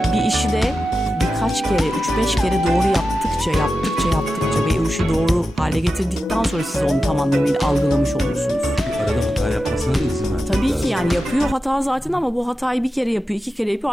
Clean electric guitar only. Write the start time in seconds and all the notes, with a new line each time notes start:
0.04 muted clean electric guitar stroke
0.18 muted clean electric guitar stroke
0.33 D4 E4 A4 D5
0.47 D4 E4 A4 D5
0.77 muted clean electric guitar stroke
1.06 muted clean electric guitar stroke
1.20 C4 D4 G4 B4
1.35 muted clean electric guitar stroke
1.49 muted clean electric guitar stroke
1.64 C4 D4 G4 B4
1.79 muted clean electric guitar stroke
1.93 C4 D4 G4 C5
2.07 C4 D4 G4 B4
2.22 muted clean electric guitar stroke
2.36 muted clean electric guitar stroke
2.51 muted clean electric guitar stroke
2.65 C4 D4 G4 C5
2.80 C4 D4 G4 C5
2.95 muted clean electric guitar stroke
3.09 muted clean electric guitar stroke
3.39 muted clean electric guitar stroke
3.53 A3 E4 G#4 B4
3.68 muted clean electric guitar stroke
3.82 muted clean electric guitar stroke
3.96 A3 E4 G#4 B4
4.11 muted clean electric guitar stroke
4.26 A3 E4 G#4 C#5
4.41 A3 E4 G#4 B4
4.56 muted clean electric guitar stroke
4.70 muted clean electric guitar stroke
4.85 muted clean electric guitar stroke
4.99 A3 E4 G#4 C#5
5.14 A3 E4 G#4 C#5
5.29 muted clean electric guitar stroke
5.43 muted clean electric guitar stroke
5.72 muted clean electric guitar stroke
5.86 E4 F#4 B4 D#5
6.01 muted clean electric guitar stroke
6.16 muted clean electric guitar stroke
6.30 E4 F#4 B4 D#5
6.45 muted clean electric guitar stroke
6.59 E4 F#4 B4 E5
6.74 E4 F#4 B4 D#5
6.88 muted clean electric guitar stroke
7.03 muted clean electric guitar stroke
7.18 muted clean electric guitar stroke
7.32 E4 F#4 B4 E5
7.46 E4 F#4 B4 E5
7.76 muted clean electric guitar stroke
8.05 muted clean electric guitar stroke
8.19 D4 E4 A4 C#5
8.34 muted clean electric guitar stroke
8.48 muted clean electric guitar stroke
8.63 D4 E4 A4 C#5
8.78 muted clean electric guitar stroke
8.92 D4 E4 A4 D5
9.07 D4 E4 A4 C#5
9.21 muted clean electric guitar stroke
9.36 muted clean electric guitar stroke
9.51 muted clean electric guitar stroke
9.65 D4 E4 A4 D5
9.80 D4 E4 A4 D5
10.09 muted clean electric guitar stroke
10.39 muted clean electric guitar stroke
10.53 C4 D4 G4 B4
10.67 muted clean electric guitar stroke
10.82 muted clean electric guitar stroke
10.96 C4 D4 G4 B4
11.25 C4 D4 G4 C5
11.40 C4 D4 G4 B4